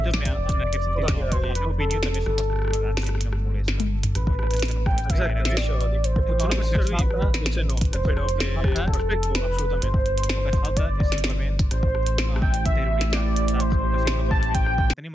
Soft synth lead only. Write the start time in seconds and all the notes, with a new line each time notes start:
Already playing: E5
0.14 D5
1.32 C5
1.55 B4
1.79 A4
2.26 A4
4.15 B4
4.86 G5
5.10 E5
5.33 E5
5.57 D5
6.04 C5
6.99 B4
7.93 C5
8.64 G4
8.88 A4
9.11 A4
9.35 B4
9.82 C5
10.77 D5
11.71 C5
12.42 G5
12.66 E5
12.89 E5
13.13 D5
13.60 C5
14.31 A5
14.54 G5
14.78 G5